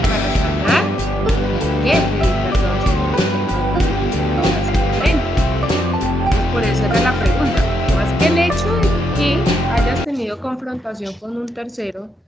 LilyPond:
<<
  \new Staff \with { instrumentName = "Clean electric guitar" } { \time 4/4 \key g \mixolydian \tempo 4 = 95 e''4 d''4 b'4 g'8 e''8 | d''8 c''8 b'4 g'4 f'8 f''8 | e''4 d''8 a''8 g''4 f''8 f''8 | e''4. d''4. r8 f''8 | }
  \new Staff \with { instrumentName = "Twelve-string acoustic guitar" } { \time 4/4 \key g \mixolydian g'8 a'8 b'8 g'8 f'8 a'8 g'4 | g'8 a'8 b'8 g'8 f'8 a'8 g'4 | g'8 a'8 b'8 g'8 f'8 a'8 g'4 | g'8 a'8 b'8 g'8 f'8 a'8 g'4 | }
  \new Staff \with { instrumentName = "Clean electric guitar" } { \time 4/4 \key g \mixolydian <g, d f g b g'>4 <f g b g'>4 <g, d f g b g'>8 <f g b g'>4 <f g b g'>8 | <g, d f g b g'>4 <f g b g'>4 <g, d f g b g'>8 <f g b g'>4 <f g b g'>8 | <f c' a'>4 <f c' a'>4 <f c' a'>8 <c' a'>4 <c' a'>8 | <f c' a'>4 <f c' a'>4 <f c' a'>8 <c' a'>4 <c' e' a'>8 | }
  \new Staff \with { instrumentName = "Overdriven electric guitar" } { \time 4/4 \key g \mixolydian <g, d f b d' g'>8 <f b d' g'>4. <g, d f b d' g'>4 <f b d' g'>8 <f b d' g'>8 | <g, d f b d' g'>8 <f b d' g'>4. <g, d f b d' g'>4 <f b d' g'>8 <f b d' g'>8 | <f, c f a c' f'>8 <f a c' f'>4. <f, c f a c' f'>4 <f a c' f'>8 <f a c' f'>8 | <f, c f a c' f'>8 <f a c' f'>4. <f, c f a c' f'>4 <f a c' f'>8 <f a c' f'>8 | }
  \new Staff \with { instrumentName = "Fingered electric bass" } { \clef bass \time 4/4 \key g \mixolydian g,,8 d,8 g,8 g,,8 g,,8 d,8 g,,4 | g,,8 d,8 g,8 g,,8 g,,8 d,8 g,,4 | f,,8 c,8 f,8 f,,8 f,,8 c,8 f,,4 | f,,8 c,8 f,8 f,,8 f,,8 c,8 f,,4 | }
  \new DrumStaff \with { instrumentName = "Drums" } \drummode { \time 4/4 <cymc bd>8 <hh bd>8 <hh sn>8 hh8 <hh bd>8 hh8 <hh sn>8 <hh bd>8 | <hh bd>8 <hh bd>8 <hh sn>8 hh8 <hh bd>8 hh8 <hh sn>8 <hh bd>16 sn16 | <hh bd>8 <hh bd>8 <hh sn>8 hh8 <hh bd>8 hh8 <hh sn>8 <hh bd>16 sn16 | <hh bd>8 <hh bd>8 <hh sn>8 hh8 <hh bd>8 hh8 <hh sn>8 <hh bd>16 sn16 | }
>>